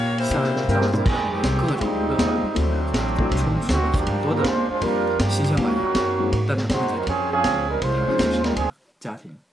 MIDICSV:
0, 0, Header, 1, 8, 480
1, 0, Start_track
1, 0, Tempo, 375940
1, 1348, Time_signature, 4, 2, 24, 8
1, 11107, End_track
2, 0, Start_track
2, 0, Title_t, "Trumpet section"
2, 0, Program_c, 0, 61
2, 877, Note_on_c, 0, 72, 63
2, 878, Note_on_c, 0, 79, 79
2, 879, Note_on_c, 0, 70, 68
2, 879, Note_on_c, 0, 76, 61
2, 1089, Note_off_c, 0, 72, 0
2, 1089, Note_off_c, 0, 79, 0
2, 1091, Note_off_c, 0, 70, 0
2, 1091, Note_off_c, 0, 76, 0
2, 11107, End_track
3, 0, Start_track
3, 0, Title_t, "Saxophone section"
3, 0, Program_c, 1, 65
3, 0, Note_on_c, 1, 58, 99
3, 0, Note_on_c, 1, 65, 94
3, 0, Note_on_c, 1, 67, 93
3, 0, Note_on_c, 1, 73, 107
3, 182, Note_off_c, 1, 73, 0
3, 185, Note_off_c, 1, 58, 0
3, 186, Note_off_c, 1, 67, 0
3, 187, Note_off_c, 1, 65, 0
3, 242, Note_on_c, 1, 67, 80
3, 246, Note_on_c, 1, 64, 80
3, 249, Note_on_c, 1, 72, 91
3, 250, Note_on_c, 1, 58, 79
3, 1144, Note_off_c, 1, 67, 0
3, 1146, Note_off_c, 1, 64, 0
3, 1148, Note_off_c, 1, 58, 0
3, 1148, Note_off_c, 1, 72, 0
3, 11107, End_track
4, 0, Start_track
4, 0, Title_t, "Grand piano"
4, 0, Program_c, 2, 0
4, 388, Note_on_c, 2, 58, 55
4, 393, Note_on_c, 2, 62, 50
4, 394, Note_on_c, 2, 60, 51
4, 399, Note_on_c, 2, 67, 62
4, 406, Note_on_c, 2, 64, 49
4, 675, Note_off_c, 2, 58, 0
4, 677, Note_off_c, 2, 62, 0
4, 678, Note_off_c, 2, 60, 0
4, 681, Note_off_c, 2, 67, 0
4, 684, Note_off_c, 2, 64, 0
4, 871, Note_on_c, 2, 58, 54
4, 873, Note_on_c, 2, 62, 50
4, 876, Note_on_c, 2, 60, 51
4, 882, Note_on_c, 2, 64, 51
4, 884, Note_on_c, 2, 70, 67
4, 1157, Note_off_c, 2, 58, 0
4, 1158, Note_off_c, 2, 62, 0
4, 1159, Note_off_c, 2, 60, 0
4, 1162, Note_off_c, 2, 64, 0
4, 1163, Note_off_c, 2, 70, 0
4, 2294, Note_on_c, 2, 56, 63
4, 2301, Note_on_c, 2, 60, 59
4, 2306, Note_on_c, 2, 63, 60
4, 2310, Note_on_c, 2, 65, 58
4, 2310, Note_on_c, 2, 67, 73
4, 2589, Note_off_c, 2, 56, 0
4, 2592, Note_off_c, 2, 60, 0
4, 2594, Note_off_c, 2, 63, 0
4, 2597, Note_off_c, 2, 65, 0
4, 2597, Note_off_c, 2, 67, 0
4, 2788, Note_on_c, 2, 56, 62
4, 2790, Note_on_c, 2, 60, 57
4, 2794, Note_on_c, 2, 63, 61
4, 2801, Note_on_c, 2, 65, 58
4, 2807, Note_on_c, 2, 67, 70
4, 3076, Note_off_c, 2, 56, 0
4, 3077, Note_off_c, 2, 60, 0
4, 3078, Note_off_c, 2, 63, 0
4, 3082, Note_off_c, 2, 65, 0
4, 3085, Note_off_c, 2, 67, 0
4, 3244, Note_on_c, 2, 57, 66
4, 3251, Note_on_c, 2, 60, 56
4, 3259, Note_on_c, 2, 64, 61
4, 3262, Note_on_c, 2, 62, 59
4, 3268, Note_on_c, 2, 66, 73
4, 3544, Note_off_c, 2, 57, 0
4, 3547, Note_off_c, 2, 60, 0
4, 3551, Note_off_c, 2, 64, 0
4, 3553, Note_off_c, 2, 62, 0
4, 3556, Note_off_c, 2, 66, 0
4, 4075, Note_on_c, 2, 57, 64
4, 4077, Note_on_c, 2, 60, 58
4, 4081, Note_on_c, 2, 62, 57
4, 4085, Note_on_c, 2, 64, 58
4, 4088, Note_on_c, 2, 66, 74
4, 4217, Note_off_c, 2, 57, 0
4, 4218, Note_off_c, 2, 60, 0
4, 4220, Note_off_c, 2, 62, 0
4, 4222, Note_off_c, 2, 64, 0
4, 4224, Note_off_c, 2, 66, 0
4, 5505, Note_on_c, 2, 55, 65
4, 5510, Note_on_c, 2, 58, 63
4, 5518, Note_on_c, 2, 62, 64
4, 5519, Note_on_c, 2, 65, 60
4, 5525, Note_on_c, 2, 67, 74
4, 5652, Note_off_c, 2, 55, 0
4, 5655, Note_off_c, 2, 58, 0
4, 5659, Note_off_c, 2, 62, 0
4, 5659, Note_off_c, 2, 65, 0
4, 5662, Note_off_c, 2, 67, 0
4, 6139, Note_on_c, 2, 55, 63
4, 6150, Note_on_c, 2, 58, 57
4, 6150, Note_on_c, 2, 62, 58
4, 6159, Note_on_c, 2, 65, 60
4, 6160, Note_on_c, 2, 70, 74
4, 6431, Note_off_c, 2, 55, 0
4, 6437, Note_off_c, 2, 58, 0
4, 6437, Note_off_c, 2, 62, 0
4, 6441, Note_off_c, 2, 65, 0
4, 6442, Note_off_c, 2, 70, 0
4, 7106, Note_on_c, 2, 58, 53
4, 7108, Note_on_c, 2, 54, 58
4, 7111, Note_on_c, 2, 61, 57
4, 7115, Note_on_c, 2, 63, 54
4, 7121, Note_on_c, 2, 65, 68
4, 7394, Note_off_c, 2, 58, 0
4, 7396, Note_off_c, 2, 54, 0
4, 7397, Note_off_c, 2, 61, 0
4, 7399, Note_off_c, 2, 63, 0
4, 7402, Note_off_c, 2, 65, 0
4, 7894, Note_on_c, 2, 54, 62
4, 7905, Note_on_c, 2, 56, 57
4, 7905, Note_on_c, 2, 58, 53
4, 7905, Note_on_c, 2, 60, 57
4, 7916, Note_on_c, 2, 63, 64
4, 8046, Note_off_c, 2, 54, 0
4, 8052, Note_off_c, 2, 56, 0
4, 8052, Note_off_c, 2, 58, 0
4, 8052, Note_off_c, 2, 60, 0
4, 8058, Note_off_c, 2, 63, 0
4, 10305, Note_on_c, 2, 53, 68
4, 10308, Note_on_c, 2, 56, 61
4, 10310, Note_on_c, 2, 60, 61
4, 10314, Note_on_c, 2, 61, 63
4, 10322, Note_on_c, 2, 63, 72
4, 10914, Note_off_c, 2, 53, 0
4, 10916, Note_off_c, 2, 56, 0
4, 10917, Note_off_c, 2, 60, 0
4, 10919, Note_off_c, 2, 61, 0
4, 10923, Note_off_c, 2, 63, 0
4, 11107, End_track
5, 0, Start_track
5, 0, Title_t, "Trombone section"
5, 0, Program_c, 3, 61
5, 898, Note_on_c, 3, 72, 98
5, 901, Note_on_c, 3, 64, 82
5, 903, Note_on_c, 3, 58, 85
5, 904, Note_on_c, 3, 67, 86
5, 1181, Note_off_c, 3, 72, 0
5, 1183, Note_off_c, 3, 64, 0
5, 1184, Note_off_c, 3, 58, 0
5, 1184, Note_off_c, 3, 67, 0
5, 1201, Note_on_c, 3, 64, 80
5, 1202, Note_on_c, 3, 60, 80
5, 1206, Note_on_c, 3, 70, 94
5, 1207, Note_on_c, 3, 55, 80
5, 1345, Note_off_c, 3, 60, 0
5, 1345, Note_off_c, 3, 64, 0
5, 1348, Note_off_c, 3, 55, 0
5, 1348, Note_off_c, 3, 70, 0
5, 1373, Note_on_c, 3, 51, 87
5, 1374, Note_on_c, 3, 55, 83
5, 1374, Note_on_c, 3, 60, 79
5, 1377, Note_on_c, 3, 68, 97
5, 1659, Note_off_c, 3, 51, 0
5, 1659, Note_off_c, 3, 55, 0
5, 1659, Note_off_c, 3, 60, 0
5, 1660, Note_off_c, 3, 68, 0
5, 1680, Note_on_c, 3, 67, 111
5, 1683, Note_on_c, 3, 56, 95
5, 1684, Note_on_c, 3, 60, 90
5, 1688, Note_on_c, 3, 51, 95
5, 2309, Note_off_c, 3, 60, 0
5, 2316, Note_off_c, 3, 67, 0
5, 2317, Note_off_c, 3, 56, 0
5, 2320, Note_off_c, 3, 51, 0
5, 2323, Note_on_c, 3, 63, 100
5, 2325, Note_on_c, 3, 60, 81
5, 2330, Note_on_c, 3, 56, 81
5, 2331, Note_on_c, 3, 55, 82
5, 3277, Note_off_c, 3, 63, 0
5, 3278, Note_off_c, 3, 60, 0
5, 3280, Note_off_c, 3, 56, 0
5, 3281, Note_off_c, 3, 55, 0
5, 3285, Note_on_c, 3, 54, 88
5, 3287, Note_on_c, 3, 57, 84
5, 3292, Note_on_c, 3, 60, 79
5, 3292, Note_on_c, 3, 62, 103
5, 4667, Note_off_c, 3, 54, 0
5, 4668, Note_off_c, 3, 57, 0
5, 4670, Note_off_c, 3, 60, 0
5, 4670, Note_off_c, 3, 62, 0
5, 4730, Note_on_c, 3, 57, 80
5, 4730, Note_on_c, 3, 66, 96
5, 4731, Note_on_c, 3, 60, 83
5, 4739, Note_on_c, 3, 50, 82
5, 5017, Note_off_c, 3, 57, 0
5, 5017, Note_off_c, 3, 66, 0
5, 5018, Note_off_c, 3, 60, 0
5, 5022, Note_off_c, 3, 50, 0
5, 5037, Note_on_c, 3, 53, 92
5, 5039, Note_on_c, 3, 58, 91
5, 5039, Note_on_c, 3, 62, 92
5, 5045, Note_on_c, 3, 67, 103
5, 5513, Note_off_c, 3, 53, 0
5, 5514, Note_off_c, 3, 58, 0
5, 5514, Note_off_c, 3, 62, 0
5, 5517, Note_off_c, 3, 67, 0
5, 5526, Note_on_c, 3, 55, 85
5, 5529, Note_on_c, 3, 62, 87
5, 5529, Note_on_c, 3, 70, 105
5, 5530, Note_on_c, 3, 65, 87
5, 5672, Note_off_c, 3, 65, 0
5, 5679, Note_off_c, 3, 55, 0
5, 5680, Note_off_c, 3, 62, 0
5, 5681, Note_off_c, 3, 70, 0
5, 5687, Note_on_c, 3, 65, 86
5, 5691, Note_on_c, 3, 56, 96
5, 5695, Note_on_c, 3, 62, 86
5, 5698, Note_on_c, 3, 72, 102
5, 5990, Note_off_c, 3, 62, 0
5, 5991, Note_off_c, 3, 72, 0
5, 5997, Note_off_c, 3, 65, 0
5, 5999, Note_off_c, 3, 56, 0
5, 6006, Note_on_c, 3, 62, 83
5, 6006, Note_on_c, 3, 72, 97
5, 6011, Note_on_c, 3, 65, 83
5, 6012, Note_on_c, 3, 56, 83
5, 6148, Note_off_c, 3, 62, 0
5, 6148, Note_off_c, 3, 65, 0
5, 6148, Note_off_c, 3, 72, 0
5, 6151, Note_off_c, 3, 56, 0
5, 6163, Note_on_c, 3, 65, 83
5, 6170, Note_on_c, 3, 62, 90
5, 6172, Note_on_c, 3, 55, 92
5, 6172, Note_on_c, 3, 70, 107
5, 6637, Note_off_c, 3, 62, 0
5, 6637, Note_off_c, 3, 65, 0
5, 6641, Note_off_c, 3, 55, 0
5, 6641, Note_off_c, 3, 70, 0
5, 6652, Note_on_c, 3, 62, 84
5, 6653, Note_on_c, 3, 67, 95
5, 6656, Note_on_c, 3, 53, 82
5, 6662, Note_on_c, 3, 58, 85
5, 7088, Note_off_c, 3, 62, 0
5, 7089, Note_off_c, 3, 67, 0
5, 7090, Note_off_c, 3, 53, 0
5, 7093, Note_off_c, 3, 58, 0
5, 7134, Note_on_c, 3, 61, 81
5, 7137, Note_on_c, 3, 51, 90
5, 7138, Note_on_c, 3, 58, 92
5, 7139, Note_on_c, 3, 66, 101
5, 8263, Note_off_c, 3, 61, 0
5, 8264, Note_off_c, 3, 51, 0
5, 8265, Note_off_c, 3, 58, 0
5, 8265, Note_off_c, 3, 66, 0
5, 8563, Note_on_c, 3, 63, 83
5, 8566, Note_on_c, 3, 72, 97
5, 8572, Note_on_c, 3, 56, 83
5, 8573, Note_on_c, 3, 66, 83
5, 8853, Note_off_c, 3, 63, 0
5, 8854, Note_off_c, 3, 72, 0
5, 8857, Note_off_c, 3, 56, 0
5, 8858, Note_off_c, 3, 66, 0
5, 8884, Note_on_c, 3, 54, 81
5, 8884, Note_on_c, 3, 63, 82
5, 8884, Note_on_c, 3, 70, 96
5, 8889, Note_on_c, 3, 60, 77
5, 9018, Note_off_c, 3, 60, 0
5, 9033, Note_on_c, 3, 60, 78
5, 9034, Note_on_c, 3, 53, 84
5, 9034, Note_on_c, 3, 61, 84
5, 9037, Note_off_c, 3, 54, 0
5, 9037, Note_off_c, 3, 63, 0
5, 9037, Note_off_c, 3, 70, 0
5, 9038, Note_on_c, 3, 68, 89
5, 9327, Note_off_c, 3, 60, 0
5, 9328, Note_off_c, 3, 53, 0
5, 9328, Note_off_c, 3, 61, 0
5, 9330, Note_off_c, 3, 68, 0
5, 9358, Note_on_c, 3, 61, 88
5, 9362, Note_on_c, 3, 68, 106
5, 9363, Note_on_c, 3, 60, 92
5, 9366, Note_on_c, 3, 53, 86
5, 9799, Note_off_c, 3, 61, 0
5, 9801, Note_off_c, 3, 68, 0
5, 9802, Note_off_c, 3, 60, 0
5, 9803, Note_off_c, 3, 53, 0
5, 9819, Note_on_c, 3, 55, 75
5, 9819, Note_on_c, 3, 60, 77
5, 9819, Note_on_c, 3, 63, 75
5, 9820, Note_on_c, 3, 70, 94
5, 9973, Note_off_c, 3, 55, 0
5, 9973, Note_off_c, 3, 60, 0
5, 9973, Note_off_c, 3, 63, 0
5, 9973, Note_off_c, 3, 70, 0
5, 9983, Note_on_c, 3, 72, 102
5, 9984, Note_on_c, 3, 56, 86
5, 9984, Note_on_c, 3, 65, 86
5, 9985, Note_on_c, 3, 61, 86
5, 10780, Note_on_c, 3, 63, 83
5, 10781, Note_on_c, 3, 60, 80
5, 10784, Note_off_c, 3, 56, 0
5, 10784, Note_off_c, 3, 61, 0
5, 10784, Note_off_c, 3, 65, 0
5, 10784, Note_off_c, 3, 72, 0
5, 10786, Note_on_c, 3, 70, 91
5, 10788, Note_on_c, 3, 55, 83
5, 10913, Note_off_c, 3, 60, 0
5, 10927, Note_on_c, 3, 68, 97
5, 10928, Note_on_c, 3, 60, 80
5, 10933, Note_on_c, 3, 53, 79
5, 10934, Note_on_c, 3, 62, 84
5, 10944, Note_off_c, 3, 63, 0
5, 10948, Note_off_c, 3, 55, 0
5, 10948, Note_off_c, 3, 70, 0
5, 11107, Note_off_c, 3, 53, 0
5, 11107, Note_off_c, 3, 60, 0
5, 11107, Note_off_c, 3, 62, 0
5, 11107, Note_off_c, 3, 68, 0
5, 11107, End_track
6, 0, Start_track
6, 0, Title_t, "Upright bass"
6, 0, Program_c, 4, 32
6, 0, Note_on_c, 4, 46, 90
6, 371, Note_off_c, 4, 46, 0
6, 391, Note_on_c, 4, 48, 88
6, 856, Note_off_c, 4, 48, 0
6, 871, Note_on_c, 4, 43, 88
6, 1336, Note_off_c, 4, 43, 0
6, 1345, Note_on_c, 4, 41, 83
6, 1813, Note_off_c, 4, 41, 0
6, 1835, Note_on_c, 4, 36, 91
6, 2129, Note_off_c, 4, 36, 0
6, 2310, Note_on_c, 4, 38, 87
6, 2776, Note_off_c, 4, 38, 0
6, 2793, Note_on_c, 4, 39, 93
6, 3088, Note_off_c, 4, 39, 0
6, 3272, Note_on_c, 4, 38, 85
6, 3737, Note_off_c, 4, 38, 0
6, 3747, Note_on_c, 4, 33, 88
6, 4214, Note_off_c, 4, 33, 0
6, 4230, Note_on_c, 4, 36, 88
6, 4398, Note_off_c, 4, 36, 0
6, 4398, Note_on_c, 4, 33, 59
6, 4541, Note_off_c, 4, 33, 0
6, 4548, Note_on_c, 4, 30, 70
6, 4698, Note_off_c, 4, 30, 0
6, 4709, Note_on_c, 4, 38, 94
6, 5176, Note_off_c, 4, 38, 0
6, 5188, Note_on_c, 4, 43, 85
6, 5655, Note_off_c, 4, 43, 0
6, 5671, Note_on_c, 4, 39, 91
6, 5967, Note_off_c, 4, 39, 0
6, 6152, Note_on_c, 4, 41, 91
6, 6617, Note_off_c, 4, 41, 0
6, 6632, Note_on_c, 4, 43, 91
6, 7097, Note_off_c, 4, 43, 0
6, 7111, Note_on_c, 4, 39, 88
6, 7407, Note_off_c, 4, 39, 0
6, 7589, Note_on_c, 4, 42, 93
6, 8055, Note_off_c, 4, 42, 0
6, 8073, Note_on_c, 4, 44, 83
6, 8537, Note_off_c, 4, 44, 0
6, 8544, Note_on_c, 4, 42, 91
6, 9012, Note_off_c, 4, 42, 0
6, 9028, Note_on_c, 4, 41, 89
6, 9494, Note_off_c, 4, 41, 0
6, 9504, Note_on_c, 4, 37, 89
6, 9972, Note_off_c, 4, 37, 0
6, 9982, Note_on_c, 4, 36, 87
6, 10281, Note_off_c, 4, 36, 0
6, 10456, Note_on_c, 4, 39, 94
6, 10927, Note_off_c, 4, 39, 0
6, 10937, Note_on_c, 4, 38, 87
6, 11107, Note_off_c, 4, 38, 0
6, 11107, End_track
7, 0, Start_track
7, 0, Title_t, "Muted upright bass strokes"
7, 2147, Note_on_c, 9, 29, 43
7, 2274, Note_off_c, 9, 29, 0
7, 3104, Note_on_c, 9, 29, 39
7, 3231, Note_off_c, 9, 29, 0
7, 5997, Note_on_c, 9, 29, 43
7, 6125, Note_off_c, 9, 29, 0
7, 7438, Note_on_c, 9, 29, 39
7, 7565, Note_off_c, 9, 29, 0
7, 10307, Note_on_c, 9, 29, 41
7, 10435, Note_off_c, 9, 29, 0
7, 11107, End_track
8, 0, Start_track
8, 0, Title_t, "Drums"
8, 232, Note_on_c, 9, 51, 50
8, 360, Note_off_c, 9, 51, 0
8, 391, Note_on_c, 9, 36, 18
8, 396, Note_on_c, 9, 51, 60
8, 519, Note_off_c, 9, 36, 0
8, 524, Note_off_c, 9, 51, 0
8, 554, Note_on_c, 9, 38, 29
8, 682, Note_off_c, 9, 38, 0
8, 713, Note_on_c, 9, 38, 41
8, 840, Note_off_c, 9, 38, 0
8, 876, Note_on_c, 9, 44, 57
8, 1003, Note_off_c, 9, 44, 0
8, 1034, Note_on_c, 9, 38, 57
8, 1162, Note_off_c, 9, 38, 0
8, 1193, Note_on_c, 9, 47, 85
8, 1320, Note_off_c, 9, 47, 0
8, 1351, Note_on_c, 9, 36, 77
8, 1351, Note_on_c, 9, 49, 79
8, 1478, Note_off_c, 9, 36, 0
8, 1479, Note_off_c, 9, 49, 0
8, 1830, Note_on_c, 9, 36, 27
8, 1832, Note_on_c, 9, 38, 73
8, 1832, Note_on_c, 9, 44, 63
8, 1832, Note_on_c, 9, 51, 75
8, 1957, Note_off_c, 9, 36, 0
8, 1960, Note_off_c, 9, 38, 0
8, 1960, Note_off_c, 9, 44, 0
8, 1960, Note_off_c, 9, 51, 0
8, 2147, Note_on_c, 9, 51, 50
8, 2275, Note_off_c, 9, 51, 0
8, 2311, Note_on_c, 9, 36, 25
8, 2312, Note_on_c, 9, 51, 65
8, 2438, Note_off_c, 9, 36, 0
8, 2440, Note_off_c, 9, 51, 0
8, 2791, Note_on_c, 9, 36, 27
8, 2796, Note_on_c, 9, 38, 74
8, 2796, Note_on_c, 9, 44, 61
8, 2796, Note_on_c, 9, 51, 73
8, 2918, Note_off_c, 9, 36, 0
8, 2923, Note_off_c, 9, 38, 0
8, 2923, Note_off_c, 9, 44, 0
8, 2923, Note_off_c, 9, 51, 0
8, 3269, Note_on_c, 9, 36, 20
8, 3269, Note_on_c, 9, 51, 72
8, 3397, Note_off_c, 9, 36, 0
8, 3397, Note_off_c, 9, 51, 0
8, 3750, Note_on_c, 9, 36, 28
8, 3755, Note_on_c, 9, 38, 76
8, 3755, Note_on_c, 9, 44, 61
8, 3755, Note_on_c, 9, 51, 68
8, 3878, Note_off_c, 9, 36, 0
8, 3882, Note_off_c, 9, 38, 0
8, 3882, Note_off_c, 9, 44, 0
8, 3882, Note_off_c, 9, 51, 0
8, 4067, Note_on_c, 9, 36, 60
8, 4195, Note_off_c, 9, 36, 0
8, 4229, Note_on_c, 9, 36, 24
8, 4232, Note_on_c, 9, 51, 66
8, 4357, Note_off_c, 9, 36, 0
8, 4360, Note_off_c, 9, 51, 0
8, 4708, Note_on_c, 9, 36, 28
8, 4708, Note_on_c, 9, 38, 77
8, 4708, Note_on_c, 9, 44, 62
8, 4708, Note_on_c, 9, 51, 73
8, 4836, Note_off_c, 9, 36, 0
8, 4836, Note_off_c, 9, 38, 0
8, 4836, Note_off_c, 9, 44, 0
8, 4836, Note_off_c, 9, 51, 0
8, 5027, Note_on_c, 9, 36, 57
8, 5029, Note_on_c, 9, 51, 52
8, 5154, Note_off_c, 9, 36, 0
8, 5157, Note_off_c, 9, 51, 0
8, 5188, Note_on_c, 9, 36, 22
8, 5191, Note_on_c, 9, 51, 62
8, 5315, Note_off_c, 9, 36, 0
8, 5318, Note_off_c, 9, 51, 0
8, 5669, Note_on_c, 9, 36, 27
8, 5672, Note_on_c, 9, 38, 74
8, 5672, Note_on_c, 9, 44, 55
8, 5672, Note_on_c, 9, 51, 72
8, 5796, Note_off_c, 9, 36, 0
8, 5800, Note_off_c, 9, 38, 0
8, 5800, Note_off_c, 9, 44, 0
8, 5800, Note_off_c, 9, 51, 0
8, 6147, Note_on_c, 9, 36, 26
8, 6148, Note_on_c, 9, 51, 66
8, 6274, Note_off_c, 9, 36, 0
8, 6275, Note_off_c, 9, 51, 0
8, 6630, Note_on_c, 9, 36, 20
8, 6631, Note_on_c, 9, 38, 79
8, 6631, Note_on_c, 9, 44, 68
8, 6631, Note_on_c, 9, 51, 79
8, 6757, Note_off_c, 9, 36, 0
8, 6759, Note_off_c, 9, 38, 0
8, 6759, Note_off_c, 9, 44, 0
8, 6759, Note_off_c, 9, 51, 0
8, 6948, Note_on_c, 9, 51, 52
8, 7075, Note_off_c, 9, 51, 0
8, 7111, Note_on_c, 9, 36, 27
8, 7114, Note_on_c, 9, 51, 71
8, 7239, Note_off_c, 9, 36, 0
8, 7242, Note_off_c, 9, 51, 0
8, 7593, Note_on_c, 9, 36, 21
8, 7593, Note_on_c, 9, 38, 75
8, 7593, Note_on_c, 9, 44, 55
8, 7593, Note_on_c, 9, 51, 77
8, 7721, Note_off_c, 9, 36, 0
8, 7721, Note_off_c, 9, 38, 0
8, 7721, Note_off_c, 9, 44, 0
8, 7721, Note_off_c, 9, 51, 0
8, 8073, Note_on_c, 9, 36, 24
8, 8076, Note_on_c, 9, 51, 71
8, 8201, Note_off_c, 9, 36, 0
8, 8204, Note_off_c, 9, 51, 0
8, 8390, Note_on_c, 9, 38, 48
8, 8517, Note_off_c, 9, 38, 0
8, 8547, Note_on_c, 9, 38, 74
8, 8547, Note_on_c, 9, 44, 66
8, 8547, Note_on_c, 9, 51, 77
8, 8549, Note_on_c, 9, 36, 24
8, 8675, Note_off_c, 9, 38, 0
8, 8675, Note_off_c, 9, 44, 0
8, 8675, Note_off_c, 9, 51, 0
8, 8677, Note_off_c, 9, 36, 0
8, 9023, Note_on_c, 9, 51, 61
8, 9027, Note_on_c, 9, 36, 20
8, 9151, Note_off_c, 9, 51, 0
8, 9154, Note_off_c, 9, 36, 0
8, 9498, Note_on_c, 9, 38, 73
8, 9498, Note_on_c, 9, 44, 54
8, 9498, Note_on_c, 9, 51, 78
8, 9504, Note_on_c, 9, 36, 20
8, 9626, Note_off_c, 9, 38, 0
8, 9626, Note_off_c, 9, 44, 0
8, 9626, Note_off_c, 9, 51, 0
8, 9632, Note_off_c, 9, 36, 0
8, 9980, Note_on_c, 9, 51, 64
8, 9981, Note_on_c, 9, 36, 20
8, 10107, Note_off_c, 9, 51, 0
8, 10109, Note_off_c, 9, 36, 0
8, 10457, Note_on_c, 9, 38, 76
8, 10457, Note_on_c, 9, 44, 60
8, 10457, Note_on_c, 9, 51, 77
8, 10459, Note_on_c, 9, 36, 23
8, 10585, Note_off_c, 9, 38, 0
8, 10585, Note_off_c, 9, 44, 0
8, 10585, Note_off_c, 9, 51, 0
8, 10587, Note_off_c, 9, 36, 0
8, 10617, Note_on_c, 9, 38, 31
8, 10745, Note_off_c, 9, 38, 0
8, 10777, Note_on_c, 9, 51, 54
8, 10778, Note_on_c, 9, 38, 49
8, 10905, Note_off_c, 9, 51, 0
8, 10906, Note_off_c, 9, 38, 0
8, 10936, Note_on_c, 9, 51, 67
8, 10937, Note_on_c, 9, 36, 26
8, 11063, Note_off_c, 9, 51, 0
8, 11064, Note_off_c, 9, 36, 0
8, 11107, End_track
0, 0, End_of_file